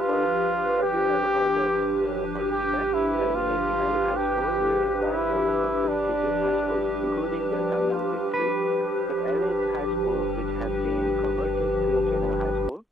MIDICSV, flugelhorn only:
0, 0, Header, 1, 2, 480
1, 0, Start_track
1, 0, Tempo, 500000
1, 12184, End_track
2, 0, Start_track
2, 0, Title_t, "Flugelhorn"
2, 0, Program_c, 0, 56
2, 0, Note_on_c, 0, 65, 89
2, 787, Note_off_c, 0, 65, 0
2, 792, Note_on_c, 0, 67, 105
2, 2086, Note_off_c, 0, 67, 0
2, 2410, Note_on_c, 0, 67, 92
2, 2822, Note_on_c, 0, 64, 78
2, 2836, Note_off_c, 0, 67, 0
2, 3217, Note_on_c, 0, 65, 97
2, 3231, Note_off_c, 0, 64, 0
2, 3996, Note_on_c, 0, 67, 84
2, 4010, Note_off_c, 0, 65, 0
2, 4785, Note_off_c, 0, 67, 0
2, 4829, Note_on_c, 0, 64, 77
2, 5647, Note_on_c, 0, 62, 80
2, 5662, Note_off_c, 0, 64, 0
2, 6952, Note_off_c, 0, 62, 0
2, 7214, Note_on_c, 0, 62, 70
2, 7567, Note_off_c, 0, 62, 0
2, 7592, Note_on_c, 0, 65, 59
2, 7956, Note_off_c, 0, 65, 0
2, 12184, End_track
0, 0, End_of_file